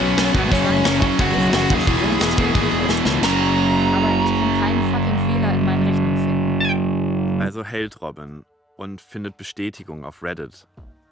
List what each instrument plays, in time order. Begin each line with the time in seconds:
Already playing: overdriven electric guitar B2 F#3 B3, lead electric guitar C#4 C#5
0.01 picked electric bass B1
0.17 picked electric bass B1, overdriven electric guitar B2 F#3 B3, snare, open hi-hat
0.35 picked electric bass G#1, overdriven electric guitar B2 F#3 B3, kick
0.51 picked electric bass F#1, overdriven electric guitar F#2 C#3 F#3, lead electric guitar C#4 C#5, kick, open hi-hat
0.70 picked electric bass F#1
0.85 picked electric bass F#1, overdriven electric guitar F#2 C#3 F#3, snare, open hi-hat
1.01 overdriven electric guitar F#2 C#3 F#3, kick
1.19 picked electric bass F#1, overdriven electric guitar F#2 C#3 F#3, lead electric guitar F#4 F#5, kick, open hi-hat
1.37 picked electric bass B1
1.53 picked electric bass F#1, overdriven electric guitar F#2 C#3 F#3, lead electric guitar F#4 F#5, snare, open hi-hat
1.70 picked electric bass D#2, overdriven electric guitar F#2 C#3 F#3, lead electric guitar G#4 G#5, kick
1.87 picked electric bass E1, overdriven electric guitar E2 B2 E3, kick, open hi-hat
2.04 picked electric bass B1
2.21 picked electric bass E1, overdriven electric guitar E2 B2 E3, snare, open hi-hat
2.38 picked electric bass E1, overdriven electric guitar E2 B2 E3, kick
2.55 picked electric bass G#1, overdriven electric guitar E2 B2 E3, kick, open hi-hat
2.73 picked electric bass E1
2.89 picked electric bass E1, overdriven electric guitar E2 B2 E3, snare
3.05 picked electric bass C#2, overdriven electric guitar E2 B2 E3, snare
3.21 picked electric bass F#1, overdriven electric guitar F#2 C#3, lead electric guitar A#5, snare, crash
3.25 overdriven electric guitar F#3